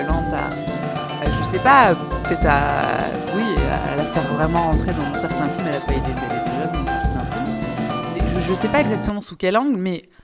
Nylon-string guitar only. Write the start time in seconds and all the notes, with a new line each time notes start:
Already playing: D4 F4 B4
0.10 D3
0.24 D4 F4 B4
0.67 D3 C4 F4 A4
0.83 C4 F4 A4
1.25 A2 C4 F4 A4
1.66 C4 F4 A4
1.83 D3
1.99 C4 F4 A4
2.41 A2 C4 F4 A4
2.82 D4 F4 A#4
2.99 G3
3.14 D4 F4 A#4
3.57 D3 D4 F4 A#4
3.98 A#3 E4 A4
4.15 C3
4.30 A#3 E4 A4
4.73 G2 A#3 E4 A4
5.14 C4 E4 A4
5.30 F3
5.46 C4 E4 A4
5.89 C3 C4 E4 A4
6.29 C4 E4 A4
6.46 F3
6.62 C4 E4 A4
7.04 C3 C4 E4 A4
7.45 A3 D4 F4
7.63 B2
7.77 A3 D4 F4
8.20 B2 A3 D4 F4
8.61 G#3 D4 G4
8.78 A#2
8.93 G#3 D4 G4